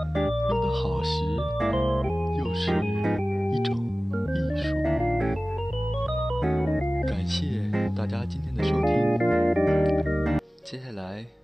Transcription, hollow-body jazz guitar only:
0.15 G#3 D4 G4
1.60 G#3 A#3 E4
2.67 F3 G#3 D#4 G4
3.04 F3 B3 D#4
4.85 D#3 A#3 D4
5.20 E3 A3 C#4
6.42 D#3 A3 C#4
7.73 F3 G#3 C4
8.59 D#3 G#3 C4
9.31 F3 G#3 D4
9.67 D#3 G3 A#3 D4
10.26 D#3 G3 A#3 D4

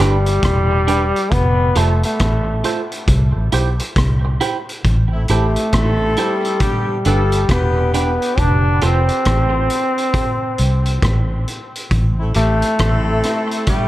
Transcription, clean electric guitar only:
0.00 D4 G4 B4
0.27 muted clean electric guitar stroke
0.71 muted clean electric guitar stroke
0.88 D4 G4 B4
1.76 F4 A4 C5
2.64 F4 A4 C5
3.52 E4 G4 C5
3.80 muted clean electric guitar stroke
4.25 muted clean electric guitar stroke
4.41 E4 G4 C5
5.30 E4 A4 C5
6.18 E4 A4 C5
7.06 D4 G4 B4
7.34 muted clean electric guitar stroke
7.78 muted clean electric guitar stroke
7.94 D4 G4 B4
8.82 F4 A4 C5

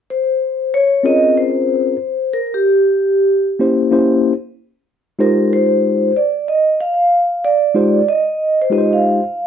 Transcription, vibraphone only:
0.10 C5
0.74 C#5
1.06 D#5
1.37 C5
2.33 A#4
2.54 G4
5.21 A#4
5.53 C5
6.17 D5
6.48 D#5
6.81 F5
7.45 D5
8.09 D#5
8.62 C5
8.73 D#5
8.93 F5

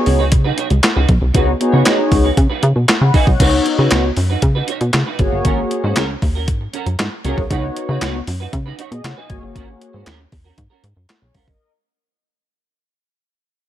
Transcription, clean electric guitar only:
0.07 muted clean electric guitar stroke
0.19 D#4 F#4 B4
0.32 muted clean electric guitar stroke
0.44 D#4 F#4 B4
0.57 D#4 F#4 C#5
0.70 muted clean electric guitar stroke
0.83 muted clean electric guitar stroke
0.96 D#4 F#4 B4
1.09 muted clean electric guitar stroke
1.21 muted clean electric guitar stroke
1.34 D#4 F#4 B4
1.47 muted clean electric guitar stroke
1.60 muted clean electric guitar stroke
1.73 D#4 F#4 C#5
1.85 D#4 F#4 B4
1.98 muted clean electric guitar stroke
2.11 muted clean electric guitar stroke
2.24 D#4 F#4 B4
2.37 muted clean electric guitar stroke
2.50 D#4 F#4 B4
2.63 muted clean electric guitar stroke
2.76 muted clean electric guitar stroke
2.88 muted clean electric guitar stroke
3.01 muted clean electric guitar stroke
3.14 D#4 F#4 B4
3.27 muted clean electric guitar stroke
3.40 D#4 F#4 B4
3.53 muted clean electric guitar stroke
3.65 muted clean electric guitar stroke
3.78 D#4 F#4 B4
3.91 D#4 F#4 B4
4.04 muted clean electric guitar stroke
4.17 muted clean electric guitar stroke
4.30 D#4 F#4 B4
4.42 muted clean electric guitar stroke
4.55 D#4 F#4 B4
4.68 D#4 F#4 C#5
4.81 muted clean electric guitar stroke
4.94 muted clean electric guitar stroke
5.06 D#4 F#4 B4
5.19 muted clean electric guitar stroke
5.33 muted clean electric guitar stroke
5.45 C#4 F#4 A#4
5.58 muted clean electric guitar stroke
5.71 muted clean electric guitar stroke
5.84 C#4 F#4 C5
5.97 C#4 F#4 A#4
6.10 muted clean electric guitar stroke
6.23 muted clean electric guitar stroke
6.35 C#4 F#4 A#4
6.61 muted clean electric guitar stroke
6.73 C#4 F#4 A#4
6.86 muted clean electric guitar stroke
7.12 muted clean electric guitar stroke
7.24 C#4 F#4 A#4
7.38 muted clean electric guitar stroke
7.50 D#4 F#4 B4
7.63 muted clean electric guitar stroke
7.77 muted clean electric guitar stroke
7.89 D#4 F#4 B4
8.02 D#4 F#4 B4
8.15 muted clean electric guitar stroke
8.28 muted clean electric guitar stroke
8.40 D#4 F#4 B4
8.53 muted clean electric guitar stroke
8.66 D#4 F#4 B4
8.79 D#4 F#4 C#5
8.92 muted clean electric guitar stroke
9.04 muted clean electric guitar stroke
9.17 D#4 F#4 B4
9.30 muted clean electric guitar stroke
9.42 muted clean electric guitar stroke
9.55 C#4 F#4 A#4
9.68 muted clean electric guitar stroke
9.81 muted clean electric guitar stroke
9.93 C#4 F#4 C5
10.06 C#4 F#4 A#4
10.19 muted clean electric guitar stroke
10.32 muted clean electric guitar stroke
10.44 C#4 F#4 A#4
10.57 muted clean electric guitar stroke
10.70 C#4 F#4 A#4
10.83 muted clean electric guitar stroke
10.96 muted clean electric guitar stroke
11.09 muted clean electric guitar stroke
11.22 muted clean electric guitar stroke
11.35 C#4 F#4 A#4
11.48 muted clean electric guitar stroke

